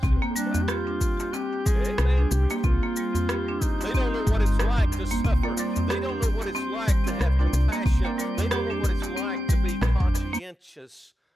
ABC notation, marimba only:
X:1
M:4/4
L:1/16
Q:"Swing 16ths" 1/4=92
K:Bbmix
V:1 name="Marimba"
C B, G, C G D z2 C z G, z2 D z B, | C B, G, C G D z2 C z G, z2 D z B, | C B, G, C G D z2 C z G, z2 D z B, | C B, G, C G D z2 C z G, z2 D z B, |]